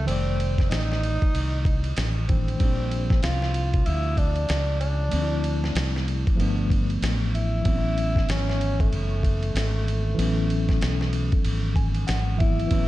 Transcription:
0.05 0.67 F1 medium
0.05 2.23 D#3 medium
0.05 2.24 G3 medium
0.05 2.25 A3 medium
0.05 0.71 C4 loud
0.05 ride medium
0.11 2.26 D5 medium
0.40 ride medium
0.58 kick medium
0.58 snare soft
0.58 ride soft
0.70 1.18 A1 medium
0.70 2.02 D#4 loud
0.70 snare medium
0.70 hi-hat pedal soft
0.70 ride medium
0.92 snare soft
1.03 ride soft
1.22 kick medium
1.22 ride soft
1.34 1.94 C2 medium
1.34 ride medium
1.65 kick medium
1.65 ride medium
1.84 ride soft
1.97 2.57 A1 medium
1.97 snare medium
1.97 hi-hat pedal soft
1.97 ride medium
2.27 2.59 D#3 soft
2.27 2.59 G3 soft
2.27 2.61 A3 soft
2.27 3.19 C4 medium
2.27 2.61 D4 soft
2.27 kick medium
2.27 ride medium
2.48 ride soft
2.58 3.20 A#1 medium
2.58 5.08 F3 medium
2.58 5.09 G3 medium
2.58 kick loud
2.58 ride medium
2.63 5.10 C4 medium
2.63 5.11 D4 medium
2.91 ride medium
3.10 kick medium
3.10 snare soft
3.23 3.84 C2 medium
3.23 3.87 F4 loud
3.23 snare loud
3.23 hi-hat pedal soft
3.23 ride medium
3.42 snare soft
3.54 ride medium
3.74 kick medium
3.74 ride soft
3.86 4.47 D2 medium
3.86 4.20 E4 loud
3.86 ride medium
4.17 4.80 D4 loud
4.17 kick medium
4.17 ride medium
4.36 ride soft
4.49 5.09 C#2 medium
4.49 snare medium
4.49 hi-hat pedal soft
4.49 ride medium
4.80 6.03 D4 loud
4.80 ride soft
5.09 6.34 F3 medium
5.09 6.36 A3 medium
5.09 ride medium
5.13 5.73 D2 medium
5.13 6.37 C4 medium
5.13 5.22 D4 soft
5.22 6.41 E4 medium
5.44 ride medium
5.64 snare soft
5.75 6.23 C2 medium
5.75 snare loud
5.75 hi-hat pedal soft
5.75 ride medium
5.96 snare soft
6.08 ride soft
6.27 kick medium
6.27 ride soft
6.35 6.99 G1 medium
6.35 7.61 F3 medium
6.35 7.62 A3 medium
6.40 7.63 B3 medium
6.40 7.64 D4 medium
6.40 ride medium
6.70 kick medium
6.70 ride medium
6.90 ride soft
7.02 7.62 A1 medium
7.02 snare medium
7.02 hi-hat pedal medium
7.02 ride medium
7.35 8.32 E4 loud
7.35 ride soft
7.61 10.12 E3 medium
7.61 10.13 F#3 medium
7.61 kick loud
7.61 ride medium
7.66 8.26 A1 medium
7.66 10.14 B3 medium
7.66 7.74 C4 medium
7.75 10.19 C#4 medium
7.98 ride medium
8.16 kick medium
8.16 snare soft
8.29 8.89 G#1 medium
8.29 8.82 C#4 loud
8.29 snare loud
8.29 hi-hat pedal medium
8.29 ride medium
8.49 snare soft
8.61 ride medium
8.80 12.08 A3 medium
8.80 kick medium
8.80 ride soft
8.92 9.52 F#1 medium
8.92 ride medium
9.23 kick medium
9.23 ride medium
9.43 ride soft
9.54 10.14 G#1 medium
9.54 snare medium
9.54 hi-hat pedal medium
9.54 ride medium
9.88 ride soft
10.14 10.78 A1 medium
10.14 12.33 E3 medium
10.14 12.34 F#3 medium
10.19 12.35 B3 medium
10.19 12.36 C#4 medium
10.19 ride medium
10.50 ride soft
10.69 kick medium
10.69 snare soft
10.69 ride soft
10.81 11.29 B1 medium
10.81 snare medium
10.81 hi-hat pedal soft
10.81 ride medium
11.01 snare soft
11.13 ride soft
11.32 kick medium
11.32 ride soft
11.45 12.05 G#1 medium
11.45 ride medium
11.76 12.05 G#5 medium
11.76 kick medium
11.76 ride medium
11.95 ride soft
12.07 12.68 G#1 medium
12.07 12.37 F#5 medium
12.07 snare medium
12.07 hi-hat pedal medium
12.07 ride medium
12.37 12.66 E3 medium
12.37 12.68 F#3 soft
12.37 12.70 B3 soft
12.37 12.71 E4 medium
12.37 12.68 E5 medium
12.37 kick medium
12.37 ride soft
12.41 12.87 E4 medium
12.60 ride soft
12.67 12.87 A1 medium
12.67 12.87 E3 medium
12.67 12.87 F#3 medium
12.67 kick loud
12.67 ride medium
12.71 12.87 B3 medium
12.71 12.87 C#4 medium

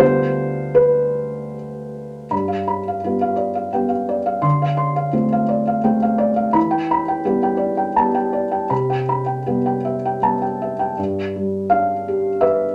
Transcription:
0.00 2.26 D2 medium
0.00 2.26 G3 soft
0.00 2.27 B3 medium
0.00 2.28 F4 medium
0.00 0.77 C5 loud
0.75 1.54 B4 medium
2.31 3.01 G2 soft
2.31 2.60 B5 soft
2.48 2.78 F5 soft
2.68 2.96 B5 soft
2.88 3.15 F5 soft
3.04 3.71 G3 soft
3.04 3.71 B3 soft
3.04 3.32 F4 soft
3.21 3.49 F5 soft
3.36 3.66 D5 soft
3.55 3.84 F5 soft
3.73 4.40 G3 soft
3.73 4.40 B3 soft
3.73 3.91 G5 soft
3.89 4.18 F5 soft
4.09 4.37 D5 soft
4.26 4.44 F5 soft
4.42 5.12 D3 medium
4.42 4.71 C6 medium
4.62 4.91 F5 soft
4.77 5.07 C6 medium
4.96 5.25 F5 soft
5.13 5.81 A3 soft
5.13 5.81 C4 medium
5.13 5.43 F4 soft
5.32 5.61 F5 medium
5.49 5.78 D5 soft
5.67 5.96 F5 medium
5.84 6.51 A3 soft
5.84 6.51 C4 soft
5.84 6.02 G5 soft
6.02 6.31 F5 medium
6.18 6.47 D5 medium
6.36 6.55 F5 medium
6.53 7.22 E3 medium
6.53 6.82 B5 medium
6.71 7.00 G5 medium
6.91 7.18 B5 medium
7.08 7.36 G5 soft
7.25 7.93 G3 medium
7.25 7.93 B3 soft
7.25 7.53 G4 medium
7.43 7.71 G5 medium
7.57 7.88 D5 soft
7.77 8.07 G5 soft
7.96 8.67 G3 soft
7.96 8.67 B3 soft
7.96 8.15 A5 soft
8.15 8.45 G5 soft
8.33 8.63 D5 soft
8.51 8.71 G5 soft
8.70 9.44 C3 soft
8.70 9.01 B5 soft
8.90 9.20 G5 soft
9.09 9.39 B5 soft
9.26 9.57 G5 soft
9.46 10.18 G3 soft
9.46 10.18 B3 soft
9.46 9.77 G4 soft
9.66 9.96 G5 soft
9.85 10.15 E5 soft
10.05 10.35 G5 soft
10.22 10.94 G3 soft
10.22 10.94 B3 soft
10.22 10.42 A5 soft
10.42 10.72 G5 soft
10.62 10.91 E5 soft
10.79 10.98 G5 soft
10.98 12.74 G2 medium
11.36 11.93 G3 soft
11.70 12.28 D4 medium
11.70 12.42 F5 medium
12.08 12.65 G4 soft
12.41 12.74 B4 soft
12.41 12.74 E5 medium

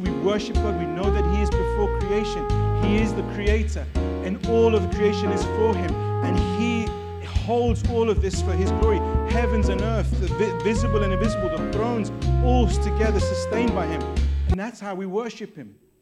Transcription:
0.05 0.36 F2 medium
0.05 1.42 A#3 medium
0.05 1.42 C4 soft
0.05 1.42 C#4 medium
0.05 1.42 F4 medium
0.05 1.42 G#4 medium
0.05 kick soft
0.05 ride medium
0.37 muted upright bass stroke soft
0.54 1.01 D#2 medium
0.54 1.00 F4 medium
0.54 kick soft
0.54 hi-hat pedal medium
0.54 ride medium
1.03 1.50 C#2 medium
1.03 1.49 G#4 loud
1.03 kick soft
1.03 ride medium
1.52 1.99 A#1 loud
1.52 1.82 A#4 loud
1.52 kick soft
1.52 hi-hat pedal soft
1.52 ride medium
1.84 2.02 A#4 medium
2.00 2.48 F1 medium
2.00 3.46 G#4 medium
2.00 kick soft
2.00 ride medium
2.49 2.96 G#1 medium
2.49 kick soft
2.49 hi-hat pedal medium
2.49 ride medium
2.82 3.43 G#3 medium
2.82 3.43 B3 medium
2.82 3.43 D4 medium
2.82 3.43 F4 medium
2.82 3.44 A#4 medium
2.82 ride soft
2.98 3.45 A#1 medium
2.98 kick soft
2.98 ride medium
3.47 3.94 D2 medium
3.47 kick soft
3.47 hi-hat pedal medium
3.47 ride medium
3.95 4.42 D#2 medium
3.95 4.25 F#3 medium
3.95 4.25 C#4 medium
3.95 4.25 D#4 medium
3.95 4.25 F4 medium
3.95 4.25 A#4 medium
3.95 kick soft
3.95 ride medium
4.43 4.91 F2 medium
4.43 4.95 F4 medium
4.43 kick soft
4.43 hi-hat pedal medium
4.43 ride medium
4.76 ride soft
4.92 5.39 F#2 medium
4.92 5.44 G#4 loud
4.92 kick soft
4.92 ride medium
5.26 5.87 C#4 medium
5.26 5.87 D#4 medium
5.26 5.87 F4 medium
5.26 5.87 F#4 medium
5.26 5.87 A#4 medium
5.40 5.88 F2 medium
5.40 5.74 A#4 loud
5.40 kick soft
5.40 hi-hat pedal medium
5.40 ride medium
5.73 5.93 F4 medium
5.73 ride soft
5.88 6.37 G#2 medium
5.88 7.36 G#4 medium
5.88 kick soft
5.88 ride medium
6.22 6.37 B3 medium
6.22 6.37 C#4 medium
6.22 6.37 D#4 soft
6.22 6.37 F4 medium
6.22 6.37 G#4 medium
6.37 6.85 F#2 medium
6.37 kick soft
6.37 hi-hat pedal medium
6.37 ride medium
6.86 7.34 F2 medium
6.86 kick soft
6.86 ride medium
7.35 7.83 G#2 medium
7.35 kick soft
7.35 hi-hat pedal medium
7.35 ride medium
7.68 kick soft
7.84 8.31 F#2 medium
7.84 kick soft
7.84 snare soft
7.84 ride medium
8.17 kick medium
8.33 8.80 E2 medium
8.33 8.84 F#4 medium
8.33 kick soft
8.33 hi-hat pedal medium
8.33 ride medium
8.65 9.27 A3 medium
8.65 9.27 C#4 medium
8.65 9.27 E4 medium
8.65 9.27 F#4 medium
8.65 9.27 A4 medium
8.65 ride soft
8.81 9.29 D#2 medium
8.81 9.33 A4 medium
8.81 kick soft
8.81 ride medium
9.15 kick medium
9.30 9.77 C#2 medium
9.30 9.63 B4 loud
9.30 kick soft
9.30 snare soft
9.30 hi-hat pedal soft
9.30 ride medium
9.62 9.77 A#3 medium
9.62 9.77 C4 medium
9.62 9.77 D#4 medium
9.62 9.77 F#4 medium
9.62 9.77 A#4 medium
9.62 9.89 B4 medium
9.62 kick soft
9.62 ride soft
9.78 10.26 C2 medium
9.78 kick soft
9.78 ride medium
10.12 snare soft
10.27 10.75 A#1 medium
10.27 10.79 A#4 medium
10.27 kick soft
10.27 hi-hat pedal medium
10.27 ride medium
10.60 ride soft
10.76 11.23 F1 medium
10.76 11.27 C#5 loud
10.76 kick soft
10.76 ride soft
11.24 11.41 A1 medium
11.24 11.58 D#5 loud
11.24 kick soft
11.24 hi-hat pedal medium
11.24 ride medium
11.40 11.55 F1 medium
11.56 11.72 D#1 medium
11.56 12.19 G#3 medium
11.56 12.19 C#4 medium
11.56 12.19 D#4 medium
11.56 12.19 F4 medium
11.56 12.19 C5 medium
11.56 11.70 D#5 medium
11.56 ride soft
11.73 12.20 A#1 medium
11.73 kick soft
11.73 ride medium
12.22 12.69 C2 medium
12.22 12.74 F4 medium
12.22 kick soft
12.22 hi-hat pedal medium
12.22 ride medium
12.70 13.18 C#2 medium
12.70 13.20 G#4 medium
12.70 kick soft
12.70 ride medium
13.04 snare medium
13.19 13.66 F2 medium
13.19 13.56 C5 loud
13.19 kick soft
13.19 hi-hat pedal medium
13.19 ride medium
13.52 14.14 F#3 medium
13.52 14.14 C#4 medium
13.52 14.14 D#4 medium
13.52 14.14 F4 medium
13.52 14.14 A#4 medium
13.52 13.72 A#4 medium
13.52 ride soft
13.67 14.15 D#2 medium
13.67 14.18 G#4 medium
13.67 kick soft
13.67 ride medium
14.01 ride soft
14.16 14.54 C#2 medium
14.16 kick soft
14.16 snare soft
14.16 hi-hat pedal medium
14.16 ride medium
14.49 kick medium
14.49 crash medium

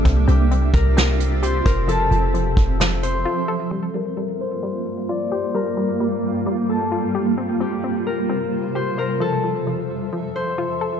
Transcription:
0.00 0.80 A4 medium
0.05 0.27 C2 loud
0.05 1.87 C3 loud
0.05 0.26 C4 medium
0.05 3.68 C4 medium
0.05 1.87 F4 medium
0.05 1.87 G4 loud
0.05 kick loud
0.05 closed hi-hat medium
0.28 0.72 C2 loud
0.28 0.50 C4 medium
0.28 2.64 G4 medium
0.28 closed hi-hat medium
0.51 0.96 C4 medium
0.51 closed hi-hat medium
0.74 1.62 C2 loud
0.74 1.65 A#4 medium
0.74 kick loud
0.74 closed hi-hat medium
0.97 1.88 C4 loud
0.97 snare loud
0.97 closed hi-hat medium
1.20 closed hi-hat medium
1.43 1.88 G4 medium
1.43 3.03 C5 medium
1.43 closed hi-hat medium
1.66 2.10 F1 loud
1.66 1.95 A#4 medium
1.66 1.88 C5 medium
1.66 kick loud
1.66 closed hi-hat medium
1.88 2.10 F3 loud
1.88 3.70 F3 medium
1.88 3.70 A4 loud
1.88 4.01 A4 loud
1.88 3.70 E5 medium
1.88 closed hi-hat medium
2.11 2.55 F1 loud
2.11 2.33 F3 medium
2.11 closed hi-hat medium
2.34 2.79 F3 medium
2.34 closed hi-hat medium
2.57 3.26 F1 loud
2.57 kick loud
2.57 closed hi-hat medium
2.80 3.72 F3 medium
2.80 snare loud
2.80 closed hi-hat medium
3.03 4.40 C5 medium
3.03 closed hi-hat medium
3.25 3.71 F4 medium
3.48 3.71 A4 medium
3.71 7.35 G2 medium
3.71 3.93 G3 medium
3.71 9.17 G3 medium
3.71 7.35 A#3 loud
3.71 9.17 F4 medium
3.94 4.16 G3 medium
3.94 5.55 A#4 medium
4.17 4.62 G3 medium
4.41 5.31 C5 medium
4.63 5.53 G3 medium
5.09 6.46 F4 medium
5.09 6.94 D5 medium
5.31 6.69 G4 medium
5.31 7.29 C5 medium
5.55 5.76 G3 loud
5.55 6.75 A#4 medium
5.77 5.99 G3 medium
6.00 6.45 G3 medium
6.46 7.38 G3 loud
6.69 8.13 A4 medium
6.92 7.38 F4 medium
7.15 7.38 G4 medium
7.38 9.19 C3 medium
7.38 7.59 C4 medium
7.38 9.19 C5 loud
7.60 7.83 C4 medium
7.60 9.96 G4 medium
7.84 8.28 C4 medium
8.07 8.98 A#4 medium
8.30 9.21 C4 medium
8.75 9.21 G4 medium
8.75 10.35 C5 medium
8.98 9.27 A#4 medium
8.98 9.21 C5 medium
9.20 10.99 F2 medium
9.20 9.43 F3 medium
9.20 10.99 F3 medium
9.20 10.99 A4 loud
9.20 10.99 E5 medium
9.44 9.66 F3 medium
9.67 10.12 F3 medium
10.13 10.99 F3 medium
10.36 10.99 C5 medium
10.58 10.99 F4 medium
10.81 10.99 A4 medium

